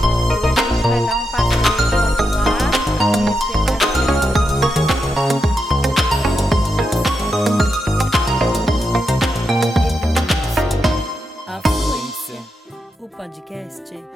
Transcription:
<<
  \new Staff \with { instrumentName = "Synth bell" } { \time 4/4 \key aes \major \tempo 4 = 111 c'''4 bes''8 bes''8 bes''8 c'''8 ees'''16 f'''8. | ees'''8 c'''4 bes''8. c'''16 c'''8 ees'''16 f'''8. | ees'''8 des'''4 bes''8. c'''16 c'''8 c'''16 bes''8. | c'''4 des'''8 ees'''8 f'''16 ees'''8. c'''16 bes''8. |
c'''4. g''2 r8 | c'''16 r4 r16 c'''8 r2 | }
  \new Staff \with { instrumentName = "Synth stab" } { \time 4/4 \key aes \major <c' f' bes' c''>16 r16 <bes' ees''>16 <bes' ees''>16 <c' f' bes' c''>4 r4. <c' f' bes' c''>8 | r8 <ees' ges' aes' c''>4 r4. <ees' ges' aes' c''>8 <des' f' aes' des''>8~ | <des' f' aes' des''>16 r16 <aes' bes'>16 <aes' des''>16 <des' f' aes' des''>4 r4. <des' f' aes' des''>8 | r8 <ees' f' aes' c''>4 r4. <ees' f' aes' c''>8 <c' f' bes' c''>8~ |
<c' f' bes' c''>16 r16 <bes' c''>16 <bes' c''>16 <c' f' bes' c''>4 r4. <ees' f' g' bes'>8 | <ees' f' aes' c''>16 r4 r16 <ees' f' aes' c''>8 r2 | }
  \new Staff \with { instrumentName = "Clean electric guitar" } { \time 4/4 \key aes \major r1 | aes16 r16 bes16 r16 c'16 r8 bes16 aes16 r8 c'16 r8 des'16 r16 | aes16 r16 bes16 r16 c'16 r8 bes16 aes16 r8 c'16 r8 des'16 r16 | aes16 r16 bes16 r16 c'16 r8 bes16 aes16 r8 c'16 r8 ees'16 r16 |
aes16 r16 bes16 r16 c'16 r8 bes16 bes16 r8 c'16 r8 ees'16 r16 | ees'8 r4 ees'8 r2 | }
  \new Staff \with { instrumentName = "Analog synth bass" } { \clef bass \time 4/4 \key aes \major bes,,8. c,16 r16 bes,,16 bes,8 r8 bes,,8. bes,,16 g,,8 | aes,,8. bes,,16 r16 aes,,16 aes,8. r16 aes,,8 r16 c,16 des,16 c,16 | des,8. ees,16 r16 des,16 des8 r8 des,8 r16 des,16 ges,,16 g,,16 | aes,,8. bes,,16 r16 aes,,16 aes,8. r16 aes,,8 r16 c,16 bes,,16 a,,16 |
bes,,8. c,16 r16 bes,,16 bes,8 ees,8 ees,8 r16 bes,,16 ges,,16 g,,16 | aes,,16 r4 r16 aes,,8 r2 | }
  \new DrumStaff \with { instrumentName = "Drums" } \drummode { \time 4/4 r4 hc4 r8. hc16 hc4 | r16 hh8 hh16 hc16 hh8 hh16 r16 hh8 hh16 hc16 hh8 hh16 | bd16 hh8 hh16 <hc bd>16 hh8 hh16 bd16 hh8 hh16 <hc bd>16 hh8 hh16 | bd16 hh8 hh16 <hc bd>16 hh8 hh16 bd16 hh8 hh16 <hc bd>16 hh8 hh16 |
bd16 hh8 hh16 <hc bd>16 hh8 hh16 bd16 hh8 <hc hh>16 <hc bd>16 hh8 hh16 | <bd sn>4 r8 <cymc bd>8 r4 r4 | }
>>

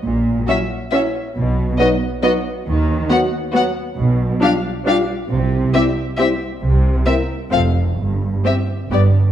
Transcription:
<<
  \new Staff \with { instrumentName = "Violin section" } { \time 3/4 \key b \major \tempo 4 = 136 r4 e''4 e''4 | r4 dis''4 dis''4 | r4 fis''4 fis''4 | \key c \major r4 f''4 f''4 |
r4 e''4 e''4 | r4 e''4 f''4 | r4 e''4 d''4 | }
  \new Staff \with { instrumentName = "Violin section" } { \time 3/4 \key b \major r4 fis'4 fis'4 | r4 fis'4 fis'4 | r4 fis'4 fis'4 | \key c \major r4 g'4 g'4 |
r4 g'4 g'4 | r4 bes'4 a'4 | r4 g'4 g'4 | }
  \new Staff \with { instrumentName = "French horn section" } { \time 3/4 \key b \major r4 <fis e'>4 <fis e'>4 | r4 <fis dis'>4 <fis dis'>4 | r4 <fis fis'>4 <fis fis'>4 | \key c \major r4 <g f'>4 <g f'>4 |
r4 <g e'>4 <g e'>4 | r4 <bes e'>4 <a f'>4 | r4 <c' e'>4 <b d'>4 | }
  \new Staff \with { instrumentName = "Viola section" } { \time 3/4 \key b \major r4 cis'4 cis'4 | r4 b4 b4 | r4 b4 b4 | \key c \major r4 d'4 d'4 |
r4 c'4 c'4 | r4 c'4 c'4 | r4 c'4 b4 | }
  \new Staff \with { instrumentName = "Cello section" } { \clef bass \time 3/4 \key b \major ais,4 r2 | b,4 r2 | dis4 r2 | \key c \major b,4 r2 |
c4 r2 | c4 r4 f,4 | g,4 r4 g,4 | }
  \new Staff \with { instrumentName = "Double bass section" } { \clef bass \time 3/4 \key b \major ais,,4 r2 | b,,4 r2 | dis,4 r2 | \key c \major b,,4 r2 |
c,4 r2 | c,4 r4 f,,4 | g,,4 r4 g,,4 | }
>>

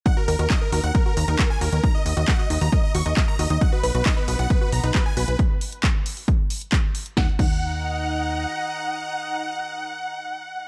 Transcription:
<<
  \new Staff \with { instrumentName = "Analog synth pad" } { \time 4/4 \key ees \minor \tempo 4 = 135 r1 | r1 | <b b' dis'' fis''>1 | r1 |
<ees' ees'' ges'' bes''>1~ | <ees' ees'' ges'' bes''>1 | }
  \new Staff \with { instrumentName = "Supersaw synth" } { \time 4/4 \key ees \minor ges''16 bes'16 bes'16 bes'16 ees''16 bes'16 bes'16 ges''16 bes'16 bes'16 bes''16 bes'16 r16 aes''16 bes'16 bes'16 | bes''16 ees''16 ees''16 ees''16 ges''16 ees''16 ees''16 bes''16 ees''16 ees''16 des'''16 ees''16 ees''16 bes''16 ees''16 ees''16 | fis''16 b'16 b'16 b'16 dis''16 b'16 b'16 fis''16 b'16 b'16 bes''16 b'16 b'16 aes''16 b'16 b'16 | r1 |
ges''16 r16 ges''2.~ ges''8~ | ges''1 | }
  \new Staff \with { instrumentName = "Synth arpeggio sound" } { \time 4/4 \key ees \minor ees'16 ges'16 bes'16 ges'16 ees'16 r16 ges'16 r16 bes'16 ges'16 r16 ees'16 ges'16 bes'16 ges'16 r16 | ees'16 r8 ges'16 bes'16 ges'16 ees'16 ges'16 bes'16 r16 ges'16 ees'16 ges'16 bes'16 ges'16 ees'16 | dis'16 fis'16 b'16 fis'16 dis'16 r16 fis'16 r16 b'16 fis'16 r16 dis'16 fis'16 b'16 fis'16 r16 | r1 |
ees'16 r16 ees'16 r2. r16 | r1 | }
  \new Staff \with { instrumentName = "Analog synth bass" } { \clef bass \time 4/4 \key ees \minor r8 ees,16 ees,16 r8 ees,16 ees,16 r8 ees,16 ees,16 r8 ees,16 ees,16 | r8 ees,16 ees,16 r8 ees,16 ees,16 r8 ees,16 ees,16 r8 ees,16 ees,16 | r8 b,,16 b,,16 r8 b,,16 b,,16 r8 b,,16 b,,16 r8 b,,16 b,,16 | r1 |
ees,16 r16 ees,2~ ees,8 r4 | r1 | }
  \new DrumStaff \with { instrumentName = "Drums" } \drummode { \time 4/4 <hh bd>8 hho16 hh16 <hc hh bd>8 hho16 hh16 <hh bd>8 hho16 hh16 <hc hh bd>8 hho16 hh16 | <hh bd>8 hho16 hh16 <hc hh bd>8 hho16 hho16 <hh bd>8 hho16 hh16 <hc hh bd>8 hho16 hh16 | <hh bd>8 hho16 hh16 <hc hh bd>8 hho16 hh16 <hh bd>8 hho16 hh16 <hc hh bd>8 hho16 hh16 | <hh bd>8 hho16 hh16 <hc hh bd>8 hho16 hho16 <hh bd>8 hho16 hh16 <hc hh bd>8 hho16 hh16 |
<bd sn>8 <cymc bd>8 r4 r4 r4 | r4 r4 r4 r4 | }
>>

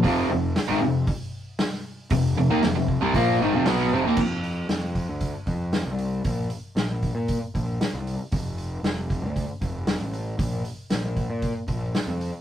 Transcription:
<<
  \new Staff \with { instrumentName = "Overdriven electric guitar" } { \clef bass \time 4/4 \key bes \major \tempo 4 = 116 <f, c f>8 <f, c>8 r16 <aes, ees>16 <f, c>8 r2 | <f, c>8 <f, c>16 <ees bes>16 <f, c>16 <f, c>8 <c g>16 <bes, f bes>8 <aes, ees>16 <f, c>16 <b, ges b>8 <f, c>16 <ees bes>16 | r1 | r1 |
r1 | r1 | }
  \new Staff \with { instrumentName = "Overdriven electric guitar" } { \clef bass \time 4/4 \key bes \major <f, c f>8 <f, c>8 r16 <aes, ees>16 <f, c>8 r2 | <f, c>8 <f, c>16 <ees bes>16 <f, c>16 <f, c>8 <c g>16 <bes, f bes>8 <aes, ees>16 <f, c>16 <b, ges b>8 <f, c>16 <ees bes>16 | r1 | r1 |
r1 | r1 | }
  \new Staff \with { instrumentName = "Picked electric bass" } { \clef bass \time 4/4 \key bes \major f,,8 f,,8 r16 aes,,16 f,,8 r2 | f,,8 f,,16 ees,16 f,,16 f,,8 c,16 bes,,8 aes,,16 f,,16 b,,8 f,,16 ees,16 | f,4 f,8. d,8 r16 f,8. c,8. | bes,,8 r8 bes,,8. bes,8 r16 bes,,8 r16 c,8 r16 |
f,,4 f,,8. d,8 r16 f,,8. a,,8. | bes,,8 r8 bes,,8. bes,8 r16 bes,,8 r16 f,8 r16 | }
  \new DrumStaff \with { instrumentName = "Drums" } \drummode { \time 4/4 <hho bd>4 <hho sn>4 <hho bd>4 <hho sn>16 sn8. | <hho bd>4 <hho sn>8 bd8 <hho bd>4 <hho sn>16 sn8. | <cymc bd>8 hho8 <hho sn>8 <hho bd>8 <hho bd>8 <hho bd>8 <hho sn>8 hho8 | <hho bd>8 hho8 <hho sn>8 <hho bd>8 <hho bd>8 <hho bd>8 <hho sn>8 hho8 |
<hho bd>8 hho8 <hho sn>8 <hho bd>8 <hho bd>8 <hho bd>8 <hho sn>8 hho8 | <hho bd>8 hho8 <hho sn>8 <hho bd>8 <hho bd>8 <hho bd>8 <hho sn>8 hho8 | }
>>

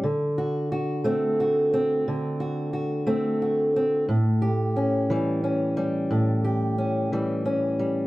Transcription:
\new Staff \with { instrumentName = "Steel-string acoustic guitar" } { \time 12/8 \key a \mixolydian \tempo 4. = 59 << { r8 fis'8 fis'8 c'8 fis'8 c'4 fis'8 fis'8 c'8 fis'8 c'8 | r8 g'8 cis'8 g8 cis'8 g4 g'8 cis'8 g8 cis'8 g8 | } \\ { d4. a4. d4. a4. | a,4. e4. a,4. e4. | } >> }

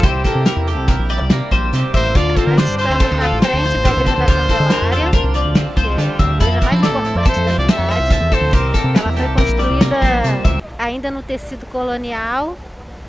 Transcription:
<<
  \new Staff \with { instrumentName = "Trumpet" } { \time 5/4 \key d \minor \tempo 4 = 141 g'4. r2. c''8 | d''8 a'16 bes'16 c''8 c''4 a'8 c''4.~ c''16 c''16~ | c''2~ c''8. r2 r16 | r4 a'8. d''16 c''8. d''16 e''8 e''4 c''8 |
bes'4 r1 | }
  \new Staff \with { instrumentName = "Clean electric guitar" } { \time 5/4 \key d \minor c''8 a'8 bes'8 a'8 bes'8 d''4 c''4 e''8 | f'4 d''8 c''8 a'8 f'8 a'8 c''8 e''8 a'8 | c''8 a'8 bes'8 a'8 bes'8 d''4 c''4 e''8 | e'4 d''8 c''8 a'8 f'8 a'8 c''8 e''8 a'8 |
c''8 a'8 bes'8 a'8 bes'8 d''4 c''4 e''8 | }
  \new Staff \with { instrumentName = "Clean electric guitar" } { \time 5/4 \key d \minor << { e'8 bes8 e'8 g'8 e'4 bes4 g'8 bes8 | f'8 c'8 d'8 f'8 c'16 d'8. c'4 f'8 c'8 | f'8 c'8 d'8 f'8 d'4 c'4 f'8 c'8 | a'8 bes16 c'16 e'8 e'8 e'4 c'4 a'8 c'8 |
g'8 bes8 e'8 g'8 e'4 bes2 | } \\ { c2~ c8 g4 g8 c4 | d2~ d8 f4 f8 d4 | d2~ d8 f4 f8 d4 | f,2~ f,8 f4 f8 f,4 |
c2~ c8 g4 g8 bes,8 c8 | } >> }
  \new Staff \with { instrumentName = "Fingered electric bass" } { \clef bass \time 5/4 \key d \minor c,8 r16 c16 r16 e,8 c,8 bes,,8 c,16 c16 r16 bes,,8 c16 r16 a,,8 | d,8 r16 d8 g,8 d,16 r16 d,8 a,,16 r16 d,8 a,,8 c,16 r16 d,16 | d,8 r16 d16 r16 f,8 d,8 c,8 d,16 d16 r16 c,8 d16 r16 d,8 | f,8 r16 f8 a,8 f,16 r16 f,8 c,16 r16 f,8 c,8 e,16 r16 d,16 |
c,8 r16 c16 r16 e,8 c,8 bes,,8 c,16 c16 r16 bes,,8 c16 r16 des,8 | }
  \new DrumStaff \with { instrumentName = "Drums" } \drummode { \time 5/4 <hh bd>8 <hh bd sn>8 <hh sn>8 hh8 <hh bd sn>8 hh8 <hh sn>8 <hh bd>8 <hh sn>8 <hh bd>8 | <hh bd>8 <hh bd>8 <hh sn>8 hh8 <hh bd>8 hh8 <hh sn>8 <hh sn>8 <hh bd>8 <hh bd>8 | <hh bd>8 <hh bd>8 <hh sn>8 <hh sn>8 <hh bd sn>8 hh8 <hh sn>8 <hh bd>8 <hh sn>8 <hh bd>8 | <hh bd>8 <hh bd>8 <hh sn>8 hh8 <hh bd>8 <hh sn>8 <hh sn>8 <hh sn>8 <hh bd sn>8 <hh bd>8 |
<hh bd>8 <hh bd>8 <hh sn>8 <hh sn>8 <hh bd sn>8 hh8 <hh sn>8 <hh bd sn>8 hh8 <hh bd>8 | }
>>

